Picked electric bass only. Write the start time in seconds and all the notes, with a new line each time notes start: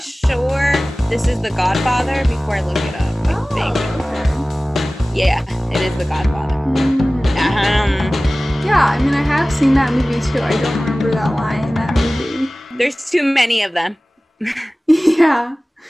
0.24 D2
0.99 A1
1.50 A1
2.00 D2
2.25 D2
3.00 A1
3.50 A1
4.00 D2
4.25 D2
5.00 A#1
5.50 A#1
6.00 D2
6.25 D2
6.99 A#1
7.49 A#1
7.75 C2
7.99 D2
8.24 D2
11.96 D2